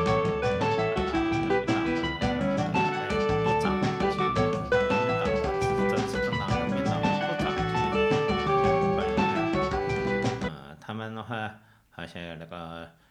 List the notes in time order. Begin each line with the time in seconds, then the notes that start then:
Already playing: A4 C#5
0.06 A1 B3 C#5, kick, closed hi-hat, muted conga, low agogo, shekere
0.16 low conga
0.23 A1, closed hi-hat, high conga, low conga, shekere
0.32 C#2
0.42 A3 B4 D5, closed hi-hat, low conga, low agogo, shekere
0.51 muted conga, low conga
0.60 A2 A4 C#5 A5, snare, closed hi-hat, high conga, low conga
0.71 shekere
0.77 A1 E4 E5, closed hi-hat, low agogo, shekere
0.96 C#2 F#4 A4, kick, closed hi-hat, muted conga, low conga, shekere
1.07 low conga, shekere
1.13 E1 D4 E4 G4, kick, closed hi-hat, low conga, low agogo
1.24 shekere
1.31 C#2 G5, closed hi-hat, shekere
1.35 low conga
1.39 B1, muted conga
1.50 E4 G4 B4, closed hi-hat, high conga
1.68 E4 G4, snare, closed hi-hat, high conga, low agogo, shekere
1.85 B3 B4, kick, snare, closed hi-hat, low conga, shekere
1.95 shekere
2.03 C#2 B5, closed hi-hat, low conga
2.21 D2 B3 D4 D5, kick, closed hi-hat, muted conga, low agogo, shekere
2.31 low conga
2.39 C#4 E4, closed hi-hat, high conga, low conga
2.49 low conga, shekere
2.57 A1 A3 D4 F#4, closed hi-hat, low agogo, shekere
2.66 muted conga, low conga
2.74 F#4 A5, snare, closed hi-hat, high conga, low conga
2.79 A4
2.84 D3, low conga, shekere
2.92 E4 F#5, closed hi-hat, low agogo
3.03 shekere
3.10 D2 A4 D5, kick, closed hi-hat, muted conga, low conga
3.19 high conga, low conga, shekere
3.28 A1 D4, kick, closed hi-hat, low agogo, shekere
3.38 shekere
3.46 D2 A5, closed hi-hat, low conga, shekere
3.63 C#2 D4 F#4 D5, closed hi-hat, high conga, low conga
3.67 A4
3.74 low conga
3.81 D3, snare, closed hi-hat, low conga, low agogo, shekere
3.92 low conga, shekere
4.00 D2 A3 G4 B4 D5, kick, closed hi-hat, muted conga
4.10 high conga, low conga, shekere
4.18 F#4 A4 D6, closed hi-hat, low conga
4.27 B1
4.35 A1 B3 A4 C#5, kick, closed hi-hat, muted conga, low agogo, shekere
4.39 C#5
4.44 low conga
4.53 A1, closed hi-hat, high conga, low conga
4.62 C#2, low conga, shekere
4.72 A3 B4 E5, closed hi-hat, low agogo, shekere
4.81 muted conga, low conga
4.89 A2 A5, snare, closed hi-hat, high conga, low conga
4.99 low conga, shekere
5.08 A1 E4 E5, closed hi-hat, low agogo
5.18 shekere
5.25 C#2 A4 C#5, kick, closed hi-hat, muted conga, low conga
5.34 high conga, low conga, shekere
5.44 E1 D4 G4, kick, closed hi-hat, low agogo, shekere
5.48 B4
5.53 shekere
5.61 C#2 G5, closed hi-hat, low conga, shekere
5.69 B1, muted conga
5.78 E4 B4, closed hi-hat, high conga, low conga
5.87 low conga
5.97 snare, closed hi-hat, low conga, low agogo, shekere
6.05 low conga, shekere
6.14 B4, kick, closed hi-hat, muted conga
6.23 high conga, low conga, shekere
6.31 E1 B5, closed hi-hat, low conga
6.41 shekere
6.48 D2 B3 D5, kick, closed hi-hat, muted conga, low agogo, shekere
6.54 B3 D4
6.58 low conga
6.67 closed hi-hat, high conga, low conga
6.72 C#4 E4
6.76 low conga, shekere
6.85 A1 A3 D4, closed hi-hat, low agogo, shekere
6.91 F#4
6.95 muted conga
7.03 A5, snare, closed hi-hat, high conga, low conga
7.12 D3, low conga, shekere
7.21 E4 F#5, closed hi-hat, low agogo
7.31 shekere
7.39 D2 F#4 A4 D5, kick, closed hi-hat, muted conga, low conga
7.49 high conga, low conga, shekere
7.56 A1 D4, kick, closed hi-hat, low agogo, shekere
7.67 shekere
7.75 D2 A5, closed hi-hat, low conga, shekere
7.84 muted conga
7.92 C#2 D4 A4 D5, closed hi-hat, high conga, low conga
8.01 low conga
8.10 D3, snare, closed hi-hat, low conga, low agogo, shekere
8.21 low conga, shekere
8.28 D2 A3 A4 D5, kick, closed hi-hat, muted conga
8.32 F#4
8.38 high conga, low conga, shekere
8.46 G4 C#5 D6, closed hi-hat, low conga
8.55 B1, shekere
8.64 A1 B3 C#5, kick, closed hi-hat, muted conga, low agogo, shekere
8.73 low conga, shekere
8.81 A1, closed hi-hat, high conga, low conga
8.91 C#2, low conga, shekere
8.99 A3 A4 C#5, closed hi-hat, low conga, low agogo
9.08 muted conga, shekere
9.17 A2 F#4 A4 A5, snare, closed hi-hat, high conga, low conga
9.27 low conga, shekere
9.35 A1 E4 G4 E5, closed hi-hat, low agogo
9.44 low conga, shekere
9.53 C#2 F#4 A4 C#5, kick, closed hi-hat, muted conga, low conga, shekere
9.62 high conga, shekere
9.71 E1 D4 G4 B4, kick, closed hi-hat, low agogo, shekere
9.79 low conga, shekere
9.87 C#2 G5, closed hi-hat, low conga, shekere
9.96 B1, muted conga, low conga, shekere
10.05 E4 B4, closed hi-hat, high conga, shekere
10.15 low conga
10.22 snare, closed hi-hat, low conga, low agogo, shekere
10.34 low conga
10.41 B3 B4, kick, closed hi-hat, muted conga